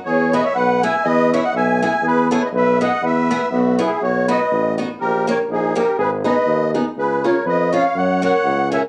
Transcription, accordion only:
X:1
M:2/4
L:1/16
Q:"Swing" 1/4=122
K:E
V:1 name="Accordion"
c2 d e f2 g2 | d2 e f g2 g2 | B2 c d e2 f2 | e4 F2 G2 |
[K:B] c2 d4 z2 | A2 c2 G2 A2 | B2 d4 z2 | B2 c2 d2 ^e2 |
f2 f4 g2 |]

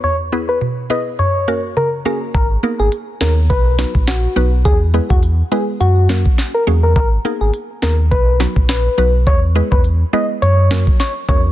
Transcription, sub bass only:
X:1
M:4/4
L:1/16
Q:"Swing 16ths" 1/4=104
K:B
V:1 name="Sub bass" clef=bass
z16 | G,,,2 z G,,, z2 D,,2 B,,,3 A,,,3 B,,,2 | E,,3 E,,3 z2 F,,4 z2 E,,2 | G,,,2 z G,,, z2 D,,2 B,,,3 A,,,3 B,,,2 |
E,,3 E,,3 z2 F,,4 z2 E,,2 |]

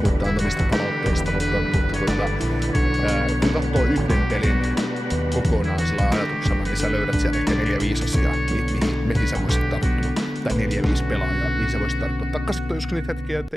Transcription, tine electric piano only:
X:1
M:4/4
L:1/8
Q:"Swing 16ths" 1/4=89
K:Bm
V:1 name="Tine electric piano" clef=bass
D, E, D,2 D, D D, E | D, B, D,2 B,, B, B,, B | D, E, D,2 D, D D, E | D, B, D,2 D, B,2 B |
[D,B,C]8 |]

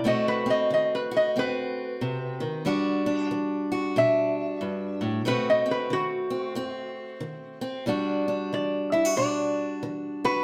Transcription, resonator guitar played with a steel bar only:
X:1
M:4/4
L:1/8
Q:"Swing" 1/4=92
K:Em
V:1 name="Resonator guitar played with a steel bar"
(3^d B d (3d B d B4- | B2 z2 e4 | (3B ^d B F6 | z2 d e d2 z B |]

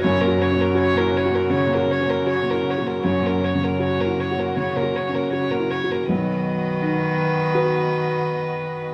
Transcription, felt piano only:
X:1
M:4/4
L:1/8
Q:1/4=80
K:B
V:1 name="Felt piano"
(3F,, F C (3F E F (3C, F C (3F E F | (3F,, C C, (3F E F (3C, F C (3F E F | B,,,2 D2 [FB]4 |]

